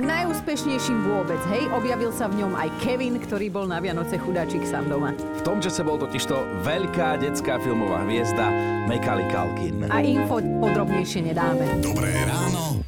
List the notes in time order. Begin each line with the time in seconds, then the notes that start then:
Already playing: D#2 D#4 G4
0.03 G3 D#4
0.27 G3 D#4 G#4
0.53 G1 G3 D4 D#4 A#4
0.91 D4
1.29 G#1 F3 C4 C5
1.56 D#4
1.81 F4
2.08 A#1 G3 D#4 G4 A#4
2.87 F3 D4
3.66 D#2 G4 A#4
3.91 A#3
4.17 C4
4.41 F2 D4 G#4 A#4
5.16 G2 D#4 G4 A#4 D#5
5.91 A#3 G4 A#4 D#5
6.66 F2 G#4 C5 F5
6.92 C4
7.17 D4
7.40 G2 E4 G4 C5 A#5
8.15 G#2 F4 C5 G#5
8.89 C4 F4 C5 G#5
9.65 G#2
9.89 D4 G#4 C5 G#5
10.14 D#4 G#4 C5 G#5
10.39 D2 F4
10.65 G#4 C5 G#5
10.90 G#4 C5 G#5
11.15 G1
11.39 C4 G4 A#4 A#5
11.65 D4 G4 A#4 A#5
11.90 C2 D#4
12.15 G4 C5 A#5
12.40 G4 C5 A#5
12.66 G#1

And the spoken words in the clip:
k najúspešnejším vôbec. Hej, objavil sa v ňom aj Kevin, ktorý bol na Vianoce chudáčik sám doma. V tom čase bol totižto veľká detská filmová hviezda Macaulay Culkin. A info podrobnejšie nedáme. Dobré ráno